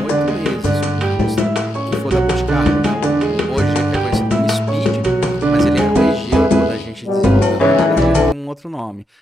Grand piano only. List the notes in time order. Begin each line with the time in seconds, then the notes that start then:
0.09 D3 D4 D5
0.28 G#3 G#4 G#5
0.64 D3 D4 D5
1.01 G3 G4 G5
1.38 E4 E5 E6
1.74 C#4 C#5 C#6
2.11 F#3 F#4 F#5
2.48 D3 D4 D5
2.84 G#3 G#4 G#5
3.03 D3 D4 D5
3.21 G#3 G#4 G#5
3.58 D3 D4 D5
3.94 G3 G4 G5
4.31 E4 E5 E6
4.68 C#4 C#5 C#6
5.05 F#3 F#4 F#5
5.42 D3 D4 D5
5.78 G#3 G#4 G#5
5.97 E4 G#4 B4
6.33 E4 G#4 B4
6.51 E4 G#4 B4
7.24 F4 G4 B4
7.61 C#3 C#4 C#5
7.79 E3 E4 A4
7.97 E3 E4 D5